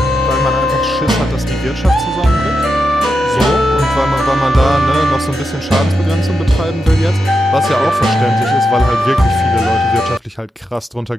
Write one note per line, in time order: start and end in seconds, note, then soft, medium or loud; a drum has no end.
0.00 1.04 C2 medium
0.00 2.21 E3 medium
0.00 2.21 C4 medium
0.00 2.21 D4 medium
0.00 2.21 A#4 medium
0.00 1.45 C5 loud
0.30 ride medium
0.69 ride medium
1.07 2.20 A#1 loud
1.07 snare loud
1.07 ride medium
1.46 ride medium
1.85 kick medium
1.85 ride medium
1.90 2.29 A5 loud
2.22 3.36 D2 loud
2.22 6.82 E3 medium
2.22 6.82 C4 medium
2.22 6.82 D4 medium
2.22 6.82 F#4 medium
2.22 kick loud
2.22 ride medium
2.27 2.67 E5 medium
2.62 3.07 D5 loud
2.62 ride medium
3.01 snare soft
3.01 ride medium
3.05 3.41 B4 loud
3.39 4.52 C2 loud
3.39 snare loud
3.39 ride medium
3.44 3.79 A4 loud
3.78 ride medium
3.82 4.23 E4 loud
4.17 ride medium
4.21 4.56 D4 loud
4.55 5.67 E2 medium
4.55 kick loud
4.55 ride medium
4.60 4.68 A3 medium
4.60 4.66 B3 medium
4.60 5.32 D4 loud
4.93 ride medium
5.32 ride medium
5.70 6.83 F#2 medium
5.70 snare loud
5.70 ride medium
6.09 ride medium
6.47 kick medium
6.47 snare soft
6.47 ride medium
6.86 7.99 G2 medium
6.86 10.17 G3 medium
6.86 10.17 B3 medium
6.86 10.17 F4 medium
6.86 10.17 A4 medium
6.86 kick loud
6.86 ride medium
7.25 7.68 G5 loud
7.25 ride medium
7.63 8.08 D5 medium
7.63 snare soft
7.63 ride medium
8.02 9.15 A2 loud
8.02 snare loud
8.02 ride medium
8.07 8.42 G5 medium
8.41 8.85 G5 loud
8.41 ride medium
8.79 kick medium
8.79 ride medium
8.84 9.23 D5 loud
9.18 10.17 F2 medium
9.18 9.58 G5 medium
9.18 kick loud
9.18 ride medium
9.57 ride medium
9.62 10.02 G5 medium
9.95 ride medium
10.00 10.17 D5 medium